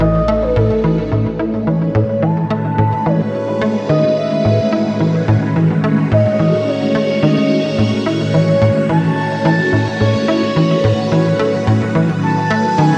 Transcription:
Already playing: A1 D#3 A3 C#4 F#4 B4 D#5
0.00 E3
0.28 A3
0.42 B4
0.56 A2 A4
0.84 E3
1.12 A2
1.27 D#3
1.39 C#4 E4
1.47 G#3
1.58 B4
1.67 E3 C#5
1.95 A2
2.22 E3 A5
2.39 F#4
2.50 A3
2.78 A2
3.06 E3 C#5
3.61 A3
3.89 D#3 D#5
4.17 E5
4.45 A2
4.73 E4
5.00 E3
5.28 A2
5.56 E3
5.84 A3
6.03 C#5
6.12 A2 D#5
6.39 E3
6.67 C#5
6.95 A3
7.23 D#3 D#5
7.78 A2
8.06 E4
8.34 E3 C#5
8.62 A2
8.89 E3 A5
9.45 E3 A5
9.73 A2
10.01 A2 C#5
10.28 E4
10.47 B4
10.56 E3
10.84 A2
11.12 E3 C#5
11.19 F#3
11.39 A3
11.67 A2
11.95 E3
12.23 A5
12.50 A3
12.78 D#3 G#5

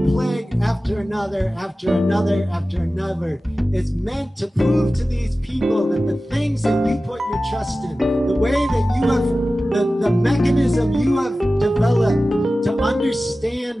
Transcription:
Already playing: D3 G3 C4 F4 A4
0.04 C2
0.51 A#1
0.85 D2
1.40 A2
1.87 F#2 F#3 B3 E4 A4 D5
2.76 E2
3.45 D2
3.58 G1
4.13 D2
4.59 B1 G#3 D4 E4 G4 C5
4.94 E1
5.49 E1
5.61 G#3 D4 E4 G4 C5
5.96 G#1
6.30 A1
6.64 A3 D4 G4 C5 F5
6.85 D#2
7.20 B5
7.33 C2 A5
7.53 G5
7.67 D2
8.00 C2 C4 D4 F#4 A4 D5
8.35 C2
8.55 C6
8.69 F#1 A5
8.90 F#5
9.02 G1 F3 A#3 C4 A4 A#4
9.59 D2
9.72 G4
10.06 A#1 F4
10.26 D4
10.39 F3 A3 A#3 C4 F4
10.74 D#4
10.95 A1 D4
11.07 F4
11.40 G1 G4
11.61 G#4
11.76 A#1
11.96 G4
12.09 G#3 C4 D4
12.31 F2 G#4
12.45 A#4
12.78 D2 C5
13.00 A#4

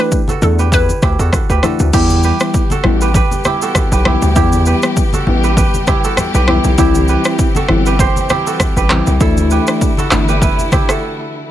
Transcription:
Already playing: E3 A3 E4 G4 A4 B4
0.00 D4 E4 B4
0.12 kick, shaker
0.28 F#4 A4, high conga, shaker
0.42 E2 E3 A3 D4 E4 A4, low conga, shaker
0.59 G4 B4, shaker
0.72 E4 B4, kick, low conga, shaker
0.89 high conga, shaker
1.02 D2 E4 G4, kick, cross-stick, high conga, shaker
1.19 E2 F#4 A4, shaker
1.32 kick, cross-stick, low conga, shaker
1.50 D2 G4 B4, shaker
1.63 E3 A3 D4 E4 F#4 A4, cross-stick, high conga, low conga, shaker
1.79 D2, high conga, shaker
1.93 E2 E3 G3 B3 E4 G4, kick, crash, shaker
2.10 high conga, shaker
2.23 G4 B4, shaker
2.40 E3 G3 B3 E4, cross-stick, shaker
2.54 kick, shaker
2.70 F#4 A4, high conga, shaker
2.84 A1 E3 G3 B3 E4, cross-stick, low conga
3.01 G4 B4, shaker
3.14 G4 B4, kick, low conga, shaker
3.31 high conga, shaker
3.44 E4 G4, cross-stick, high conga, shaker
3.62 F#4 A4, shaker
3.75 kick, cross-stick, low conga, shaker
3.92 B1 G4 B4, shaker
4.05 E3 G3 B3 E4 G4, cross-stick, high conga, low conga
4.22 D2, high conga, shaker
4.36 E2 E3 G3 B3 E4 G4, kick, shaker
4.52 high conga, shaker
4.66 G4 B4, shaker
4.82 E3 G3 B3 E4, cross-stick, shaker
4.97 kick, shaker
5.13 F#4 A4, high conga, shaker
5.27 A1 E3 G3 B3 E4, low conga
5.44 G4 B4, shaker
5.57 G4 B4, kick, low conga, shaker
5.74 high conga, shaker
5.87 E4 G4, kick, cross-stick, high conga, shaker
6.04 F#4 A4, shaker
6.17 cross-stick, low conga, shaker
6.34 B1 G4 B4, shaker
6.48 E3 G3 B3 E4 G4, cross-stick, high conga, low conga
6.64 B1, high conga, shaker
6.78 C2 E3 G3 C4 E4 G4, kick, shaker
6.95 high conga, shaker
7.08 G4 B4, shaker
7.24 E3 G3 C4 E4, cross-stick, shaker
7.39 kick, shaker
7.55 F#4 A4, high conga, shaker
7.68 G1 E3 G3 C4 E4, cross-stick, low conga
7.86 G4 B4, shaker
7.99 G4 C5, kick, low conga, shaker
8.16 high conga, shaker
8.29 E4 G4, cross-stick, high conga, shaker
8.47 F#4 A4, shaker
8.60 kick, cross-stick, low conga, shaker
8.77 A1 G4 B4, shaker
8.90 E3 G3 C4 E4 G4, cross-stick, clap, high conga, low conga
9.07 C2, high conga, shaker
9.20 D2 D3 E3 A3 D4 E4 A4, kick, shaker
9.37 high conga, shaker
9.51 G4 B4, shaker
9.67 E3 A3 D4 E4, cross-stick, shaker
9.81 kick, shaker
9.97 F#4 A4, high conga, shaker
10.11 G1 E3 A3 D4 E4, cross-stick, clap, low conga, shaker
10.28 G4 B4, shaker
10.42 E4 B4, kick, low conga, shaker
10.59 high conga, shaker
10.72 E4 G4, kick, cross-stick, high conga, shaker
10.89 F#4 A4, cross-stick, shaker

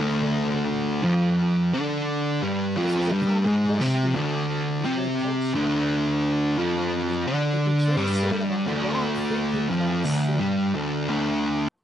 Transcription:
0.00 D2 D3
1.03 F2 F3
1.73 D3 D4
2.42 G2 G3
2.77 F2 F3
3.12 G2 G3
3.46 G#2 G#3
3.81 C3 C4
4.15 D2 D3
4.85 C3 C4
5.54 D2 D3
6.58 F2 F3
7.27 D3 D4
7.97 G2 G3
8.32 G2 G3
8.66 D2 D3
9.70 F2 F3
10.05 D2 D3
10.40 G2 G3
10.75 D2 D3
11.09 D2 D3

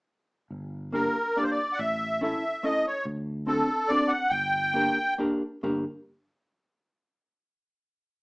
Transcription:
0.51 G1
0.92 A#3 D4 F4 G4 A#4
1.37 A#3 D4 F4 G4 D5
1.44 C5
1.51 D5
1.72 F#5
1.78 A1 E5
2.21 A3 C#4 E4 A4 E5
2.63 A3 C#4 E4 A4 D#5
2.87 C#5
3.05 D2
3.47 C4 D4 F#4 A4
3.88 C4 D4 F#4 D5
3.93 A4
4.08 F#5
4.30 G1 G5
4.74 A#3 D4 G4 A#4
5.18 A#3 D4 G4 A#4
5.63 G1 A#3 D4 G4 A#4

